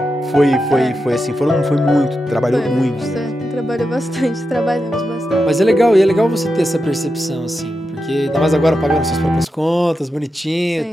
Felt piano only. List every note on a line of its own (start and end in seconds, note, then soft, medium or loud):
0.00 0.32 B4 medium
0.00 0.32 C#5 medium
0.00 0.33 F#5 medium
0.34 0.52 F#5 medium
0.53 0.71 G5 medium
0.72 1.08 F#5 medium
1.12 1.47 D5 medium
1.49 1.87 B4 medium
1.49 1.87 C#5 medium
1.49 1.89 E5 medium
1.88 3.36 B4 soft
1.88 3.36 C#5 soft
1.88 3.36 F#5 medium
4.55 4.94 C#5 medium
4.92 5.31 D5 medium
5.31 5.70 C#5 medium
5.70 7.56 F#4 soft
5.70 7.55 G4 soft
5.70 7.56 B4 medium
8.27 8.35 C#5 soft
8.35 9.45 G4 medium
8.35 8.94 D5 medium
8.90 9.45 G5 medium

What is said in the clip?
foi, foi, É. foi assim, foram, foi muito, trabalhou Foi, muito. Você trabalhou bastante, trabalhamos bastante. É. Mas é legal, e é legal você ter essa percepção, assim, porque ainda mais agora pagando suas próprias contas, bonitinho Sim.